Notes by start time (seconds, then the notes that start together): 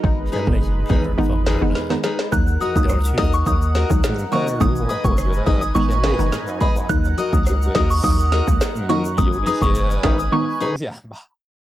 Already playing: D#4
0.03 G#1 D#3 G#3 B3 D#4 B4, kick
0.32 D#4 G#4 B4
0.47 F#1 D#3 G#3 B3 D#4, kick
0.89 G#1 D#3 G#3 B3 D#4 G#4 B4, kick
1.04 muted steel-string acoustic guitar stroke
1.18 G#1 D#3 G#3 B3 D#4
1.46 D#4 G#4 B4, snare
1.61 F#1 D#3 G#3 B3 D#4
1.75 snare
1.90 D#3 G#3 B3 D#4, snare
2.03 D#4 G#4 B4, snare
2.19 snare
2.32 D#2 D#3 F#3 A#3 D#4 A#4 F#5 F#6, kick, shaker
2.47 shaker
2.60 F#4 A#4 D#5 D#6, shaker
2.76 C#2 D#3 F#3 A#3 D#4 D#6, kick, shaker
2.89 cross-stick, shaker
3.05 shaker
3.18 D#2 D#3 F#3 A#3 D#4 F#4 A#4 D#5 D#6, kick, snare
3.33 C#6, shaker
3.46 D#2 D#3 F#3 A#3 D#4 D#6, kick, shaker
3.62 shaker
3.75 F#4 A#4 D#5, snare
3.90 C#2 D#3 F#3 A#3 D#4, kick, shaker
4.04 snare, shaker
4.18 shaker
4.32 D#3 F#3 A#3 D#4 F#4 A#4 D#5 C#6
4.48 shaker
4.60 G#1 D#3 G#3 B3 D#4 B4 G#5 D#6, kick, shaker
4.76 shaker
4.89 G#4 B4 D#5 D#6, shaker
5.04 F#1 D#3 G#3 B3 D#4 C#6, kick, shaker
5.18 cross-stick, shaker
5.33 shaker
5.46 G#1 D#3 G#3 B3 D#4 G#4 B4 D#5 D#6, kick
5.61 D#6, shaker
5.75 G#1 D#3 G#3 B3 D#4 C#6, shaker
5.91 shaker
6.03 G#4 B4 D#5, snare, high timbale
6.19 F#1 D#3 G#3 B3 D#4, shaker
6.32 snare, shaker
6.47 shaker
6.60 D#3 G#3 B3 D#4 G#4 B4 D#5 B5, kick
6.76 shaker
6.89 D#2 D#3 F#3 A#3 D#4 A#4 F#5 F#6, kick, closed hi-hat, shaker
7.04 shaker
7.18 F#4 A#4 D#5 D#6, closed hi-hat, shaker
7.33 C#2 D#3 F#3 A#3 D#4 D#6, kick, shaker
7.46 cross-stick, closed hi-hat, shaker
7.62 shaker
7.75 D#2 D#3 F#3 A#3 D#4 F#4 A#4 D#5 D#6, kick, snare, closed hi-hat
7.90 C#6, shaker
8.03 D#2 D#3 F#3 A#3 D#4 D#6, kick, closed hi-hat, shaker
8.19 shaker
8.32 F#4 A#4 D#5, snare, closed hi-hat
8.47 C#2 D#3 F#3 A#3 D#4, kick, shaker
8.61 snare, closed hi-hat, shaker
8.76 shaker
8.89 D#3 F#3 A#3 D#4 F#4 A#4 D#5 C#6, closed hi-hat
9.05 shaker
9.18 G#1 D#3 G#3 B3 D#4 B4 G#5 D#6, kick, closed hi-hat, shaker
9.33 shaker
9.46 D#4 G#4 B4 D#6, closed hi-hat, shaker
9.61 F#1 D#3 G#3 B3 D#4 C#6, kick, shaker
9.75 closed hi-hat, shaker
9.91 shaker
10.03 G#1 D#3 G#3 B3 D#4 G#4 B4 D#6, kick, snare, closed hi-hat, high timbale
10.19 D#6, shaker
10.32 D#3 G#3 B3 D#4 C#6
10.60 D#4 G#4 B4